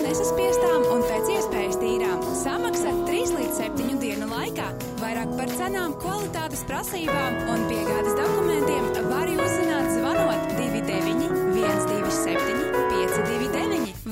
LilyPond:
<<
  \new Staff \with { instrumentName = "French horn" } { \time 3/4 \key e \major \tempo 4 = 79 b'4. a'8 fis'4 | eis'4. dis'8 cis'8 r8 | b2~ b8 r8 | e'4 gis'4 fis'4 |
e'4 dis'8 cis'8 e'8 fis'8 | dis'8 e'8 fis'4 gis'8 e'8 | }
  \new Staff \with { instrumentName = "Grand piano" } { \time 3/4 \key e \major r2. | r2. | r2. | cis''4 b'16 gis'16 a'8 b'4 |
cis''4 e''4. r8 | dis''4 cis''8 b'8 cis''4 | }
  \new Staff \with { instrumentName = "Grand piano" } { \time 3/4 \key e \major e,16 e'16 b16 gis16 e'16 b16 e'16 gis16 e'16 gis16 b16 e'16 | eis,16 cis'16 b16 gis16 cis'16 b16 cis'16 gis16 fis,16 cis'16 a16 e16 | b,,16 b16 gis16 e16 b16 gis16 b16 e16 b,,16 b16 fis16 dis16 | <e,, e,>8 <e gis b>8 <e gis b>8 <e gis b>8 <e gis b>8 <e gis b>8 |
a,,8 <e cis' fis'>8 <e cis' fis'>8 <e cis' fis'>8 <e cis' fis'>8 <e cis' fis'>8 | b,,8 <a cis' fis'>8 <a cis' fis'>8 <a cis' fis'>8 e,8 <gis b e'>8 | }
>>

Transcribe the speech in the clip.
nesaspiestām un pēc iespējas tīrām. Samaksa 3 līdz 7 dienu laikā. Vairāk par cenām, kvalitātes prasībām un piegādes dokumentiem var uzzināt zvanot 29 127 529